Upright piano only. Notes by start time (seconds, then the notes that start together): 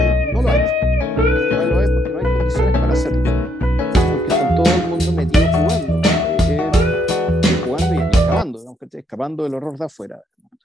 2.21 A#4
2.25 B4
2.54 G#4
2.59 A4
2.92 B4
3.63 B4
3.97 B4
7.82 F#5
8.00 E5
8.16 D5
8.36 B4